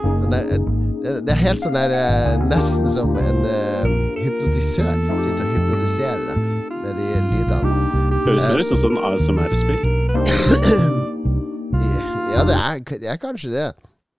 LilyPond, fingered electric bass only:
\new Staff \with { instrumentName = "Fingered electric bass" } { \clef bass \time 4/4 \key c \dorian \tempo 4 = 95 ges,,8. ges,,16 aes,,8 r8 bes,,8 r8. aes,,16 des,16 d,16 | ees,8. d,16 c,8 r8 bes,,8 r8 d,8 e,8 | f,8. f,16 g,8 r8 a,8 r8. g,16 bes,,16 ces,16 | c,8 c,8 c8 r16 c,16 r8 ees,8 bes,,8 ces,8 |
c,8 c,8 c8 r16 c,16 r8 c,8 r8 f,,8 | }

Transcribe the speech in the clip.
Sånn der, det, det, er helt sånn der uh, Nesten som en uh, hypnotisør sitter og hypnotiserer deg med de lydene. Høres mer ut som ASMR-spill. ja, det er, det er kanskje det.